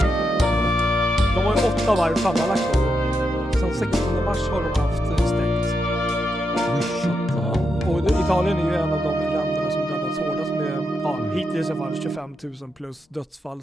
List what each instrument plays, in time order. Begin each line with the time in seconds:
Already playing: tonewheel organ D#3 G3 A3 C4 F4, upright piano G3 D4 D#4 F4 A4, saxophone section G4 A4
0.00 saxophone section D#5, kick, ride
0.39 fingered electric bass A#1, upright piano A#2 D4 F4 A#4, tonewheel organ A#3 F4 D5, saxophone section F4 A#4 D5, kick, ride, tambourine
0.79 ride
1.18 fingered electric bass G1, kick, ride, tambourine
1.55 upright piano D4 F4 C5, snare, tambourine
1.77 snare
1.96 tambourine
2.16 snare
2.36 saxophone section D#4 G4 C5, snare
2.55 snare
2.72 fingered electric bass C2, upright piano C3 G3 A#3 C4 D#4 G#4, tonewheel organ D#3 A#3 C4 G4, kick, closed hi-hat
2.82 upright piano A#4
3.13 closed hi-hat
3.53 saxophone section A#4, kick, closed hi-hat
3.92 fingered electric bass F1, tonewheel organ D#3 A3 G4 D5, upright piano G3 D#4 F4 A4 D5, saxophone section D#4 A4 C5, snare, closed hi-hat
4.34 closed hi-hat
4.74 fingered electric bass A1, saxophone section D5, kick, closed hi-hat
5.17 fingered electric bass A#1, upright piano A#2 C#4 F4 A#4, tonewheel organ F3 A#3 D4 A#4, saxophone section F4 A#4 D5, kick, closed hi-hat
5.24 upright piano D4
5.63 closed hi-hat
6.09 closed hi-hat
6.53 upright piano D4 F4 A#4, snare
6.80 snare
7.04 high tom
7.29 mid tom
7.54 fingered electric bass D2, mid tom
7.81 floor tom
8.03 upright piano G3 A#3
8.08 fingered electric bass D#2, upright piano D#2 D#4 F4, tonewheel organ D#3 G3 D#4 F4, saxophone section D#5, kick, splash
8.15 upright piano A#4